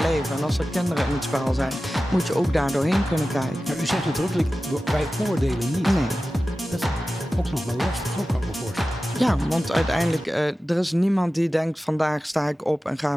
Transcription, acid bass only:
0.00 0.05 C#3 loud
0.13 0.20 A#2 medium
0.25 0.35 A#2 medium
0.38 0.44 C3 medium
0.49 0.56 A#2 medium
0.62 0.68 F3 medium
0.74 0.81 A#3 medium
0.86 0.90 G#2 medium
0.98 1.02 C#3 loud
1.11 1.17 A#2 medium
1.22 1.33 A#2 medium
1.35 1.42 C3 medium
1.47 1.54 A#2 medium
1.59 1.66 F3 medium
1.71 1.78 A#3 medium
1.84 1.88 G#2 medium
1.96 2.00 C#3 loud
2.08 2.15 A#2 medium
2.20 2.30 A#2 medium
2.33 2.39 C3 medium
2.44 2.51 A#2 medium
2.57 2.63 F3 medium
2.69 2.76 A#3 medium
2.81 2.85 G#2 medium
2.93 2.97 C#3 loud
3.06 3.12 A#2 medium
3.18 3.28 A#2 medium
3.30 3.37 C3 medium
3.42 3.49 A#2 medium
3.55 3.61 F3 medium
3.66 3.73 A#3 loud
3.79 3.85 A#3 loud
3.91 4.01 C3 medium
4.03 4.10 A#2 medium
4.15 4.19 A#2 medium
4.28 4.37 A#2 loud
4.52 4.59 F3 medium
4.64 4.71 A#3 medium
4.77 4.80 G#2 medium
4.88 4.92 C#3 loud
5.01 5.07 A#2 medium
5.13 5.23 A#2 loud
5.25 5.32 C3 medium
5.37 5.44 A#2 medium
5.50 5.56 F3 medium
5.61 5.68 A#3 medium
5.74 5.78 G#2 medium
5.86 5.90 C#3 loud
5.98 6.05 A#2 medium
6.10 6.21 A#2 loud
6.23 6.29 C3 medium
6.35 6.42 A#2 medium
6.47 6.54 F3 medium
6.59 6.66 A#3 medium
6.72 6.76 G#2 medium
6.83 6.88 C#3 loud
6.96 7.02 A#2 medium
7.08 7.18 A#2 loud
7.20 7.27 C3 medium
7.32 7.39 A#2 medium
7.45 7.51 F3 medium
7.56 7.64 A#3 medium
7.69 7.73 G#2 medium
7.81 7.85 C#3 loud
7.94 8.00 A#2 medium
8.05 8.16 A#2 loud
8.18 8.24 C3 medium
8.30 8.37 A#2 medium
8.42 8.49 F3 medium
8.54 8.61 A#3 medium
8.67 8.71 G#2 medium
8.78 8.83 C#3 loud
8.91 8.98 A#2 medium
9.03 9.13 A#2 loud
9.16 9.22 C3 medium
9.27 9.34 A#2 medium
9.40 9.46 F3 medium
9.52 9.59 A#3 medium
9.64 9.68 G#2 medium
9.76 9.80 C#3 loud
9.89 9.95 A#2 medium
10.00 10.11 A#2 loud
10.13 10.20 C3 medium

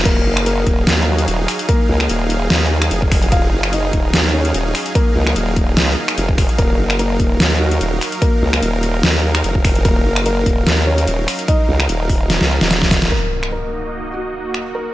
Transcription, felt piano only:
0.06 0.42 A#3 medium
0.06 0.42 A#4 loud
0.46 1.00 A#3 medium
0.46 1.00 A#4 medium
1.07 1.61 F#3 medium
1.07 1.61 F#4 medium
1.69 3.24 A#3 medium
1.69 3.24 A#4 medium
3.32 3.69 F4 medium
3.32 3.69 F5 loud
3.73 4.26 D#4 medium
3.73 4.26 D#5 medium
4.34 4.88 C#4 medium
4.34 4.88 C#5 loud
4.95 6.51 A#3 medium
4.95 6.51 A#4 loud
6.59 6.95 A#3 medium
6.59 6.95 A#4 loud
6.99 7.53 A#3 medium
6.99 7.53 A#4 medium
7.61 8.14 F#3 medium
7.61 8.14 F#4 medium
8.22 9.77 A#3 medium
8.22 9.77 A#4 loud
9.85 10.22 A#3 medium
9.85 10.22 A#4 loud
10.26 10.80 A#3 medium
10.26 10.80 A#4 loud
10.87 11.41 C#4 medium
10.87 11.41 C#5 medium
11.48 13.04 D#4 medium
11.48 13.04 D#5 medium
13.12 13.49 A#4 medium
13.52 14.06 A#4 medium
14.14 14.67 F#4 medium
14.75 14.94 A#4 medium

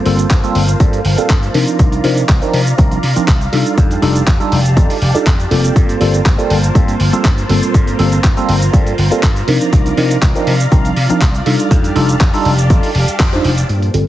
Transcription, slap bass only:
0.06 0.24 G1 medium
0.31 0.40 G2 medium
0.55 0.73 G1 medium
0.80 0.98 G2 medium
1.05 1.14 G1 medium
1.18 muted slap bass stroke soft
1.30 1.48 G2 medium
1.54 1.64 C3 medium
1.79 1.97 C2 loud
2.04 2.22 C3 medium
2.29 2.38 C2 medium
2.54 2.72 C3 medium
2.79 2.97 C2 medium
3.03 3.13 C3 medium
3.17 muted slap bass stroke soft
3.28 3.46 C2 medium
3.53 3.62 C3 medium
3.78 3.96 F2 loud
4.02 4.20 F1 medium
4.27 4.37 F2 loud
4.52 4.78 F1 medium
4.77 4.86 F2 medium
5.02 5.11 F1 medium
5.15 muted slap bass stroke soft
5.26 5.44 F2 medium
5.51 5.69 F1 medium
5.76 5.94 G2 loud
6.01 6.19 G1 medium
6.26 6.35 G2 medium
6.50 6.68 G1 medium
6.75 6.93 G2 medium
7.00 7.09 G1 medium
7.25 7.43 G2 medium
7.50 7.59 G1 medium
7.74 7.92 G2 loud
7.99 8.17 G1 loud
8.24 8.33 G2 medium
8.49 8.67 G1 medium
8.74 8.92 G2 medium
8.98 9.08 G1 medium
9.23 9.41 G2 medium
9.48 9.57 C3 medium
9.73 9.91 C2 loud
9.97 10.16 C3 medium
10.22 10.32 C2 medium
10.47 10.65 C3 medium
10.72 10.90 C2 medium
10.97 11.06 C3 medium
11.10 muted slap bass stroke soft
11.21 11.39 C2 medium
11.46 11.55 C3 medium
11.71 11.89 F2 loud
11.96 12.14 F1 medium
12.21 12.30 F2 loud
12.45 12.72 F1 medium
12.70 12.80 F2 medium
12.95 13.04 F1 medium
13.20 13.38 F2 medium
13.45 13.63 F1 medium
13.69 13.87 G2 medium
13.94 14.08 G1 medium

